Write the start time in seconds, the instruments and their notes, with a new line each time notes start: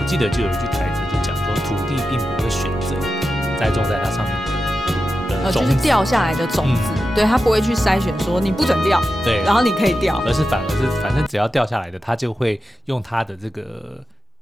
Already playing: analog synth bass C#2, clean electric guitar F#3 G#3 C#4 F4, tine electric piano G#3 C#4 F4 F#4 A#4, trumpet A#4, analog synth pad C#5 F5 G#5
0.11 shaker
0.31 analog synth bass F1, clean electric guitar F4, trumpet G#4, kick, closed hi-hat
0.53 shaker
0.73 analog synth bass G#1, clean electric guitar C#4, kick, closed hi-hat, shaker
0.95 shaker
1.14 analog synth bass F#1, clean electric guitar F4, kick, closed hi-hat
1.36 shaker
1.55 tine electric piano G#3 C#4 F4 F#4 A#4, clean electric guitar C#4, snare, closed hi-hat, shaker
1.77 shaker
1.97 clean electric guitar F4, trumpet D#5, closed hi-hat, shaker
2.19 shaker
2.38 analog synth bass F#1, clean electric guitar F#3, tine electric piano G#3 C#4 F4 F#4 A#4, trumpet C#5, kick, closed hi-hat, shaker
2.60 shaker
2.80 clean electric guitar F4, closed hi-hat
3.01 trumpet A#4, shaker
3.22 analog synth bass C#2, clean electric guitar C#4, snare, closed hi-hat, shaker
3.43 shaker
3.63 analog synth bass F#1, clean electric guitar F4, trumpet G#4, kick, closed hi-hat
3.84 shaker
4.05 analog synth bass A#1, clean electric guitar C#4, kick, closed hi-hat, shaker
4.26 shaker
4.46 analog synth bass G#1, clean electric guitar F4, closed hi-hat
4.67 shaker
4.86 analog synth bass F#1, tine electric piano F#3 A#3 C#4 F4 F#4, clean electric guitar C#4, snare, closed hi-hat, shaker
5.09 shaker
5.29 analog synth bass A#1, clean electric guitar F4, trumpet A4, kick, open hi-hat, shaker
5.51 shaker
5.69 analog synth bass B1, clean electric guitar B2, tine electric piano A3 C#4 D#4 A4 G#5, analog synth pad A3 D#5 G#5 C#6, kick, closed hi-hat, shaker
5.78 tine electric piano B4
5.92 shaker
6.12 clean electric guitar C#4, trumpet B4, closed hi-hat
6.33 snare, shaker
6.53 analog synth bass F#1, clean electric guitar A3, trumpet C#5, snare, closed hi-hat, shaker
6.75 shaker
6.95 analog synth bass A1, clean electric guitar C#4, trumpet B4, kick, closed hi-hat
7.17 shaker
7.37 analog synth bass C#2, clean electric guitar A3, trumpet G#4, kick, closed hi-hat, shaker
7.58 shaker
7.78 analog synth bass B1, clean electric guitar C#4, kick, closed hi-hat
8.00 shaker
8.18 analog synth bass A1, tine electric piano A3 C#4 D#4 G#4 B4, clean electric guitar A3, snare, closed hi-hat, shaker
8.42 shaker
8.60 analog synth bass E2, clean electric guitar E3, tine electric piano G#3 D#4 E4 F#4 B4, analog synth pad G#4 D#5 G#5 D#6, trumpet D#5, closed hi-hat, shaker
8.83 shaker
9.03 clean electric guitar E3, kick, closed hi-hat, shaker
9.23 shaker
9.44 clean electric guitar D#4, closed hi-hat
9.65 shaker
9.86 analog synth bass B1, clean electric guitar G#3, snare, closed hi-hat, shaker
10.07 shaker
10.27 analog synth bass E1, clean electric guitar D#4, trumpet C#5, kick, closed hi-hat
10.49 shaker
10.69 analog synth bass G#1, clean electric guitar G#3, trumpet B4, kick, closed hi-hat, shaker
10.90 shaker
11.10 analog synth bass B1, clean electric guitar C#4, kick, closed hi-hat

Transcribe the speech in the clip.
我记得就有一句台词就讲说，土地并不会选择。栽种在它上面的土的呃，就是掉下来的种子，嗯、对，它不会去筛选说你不准掉，对，然后你可以掉，而是反而是反正只要掉下来的，它就会用它的这个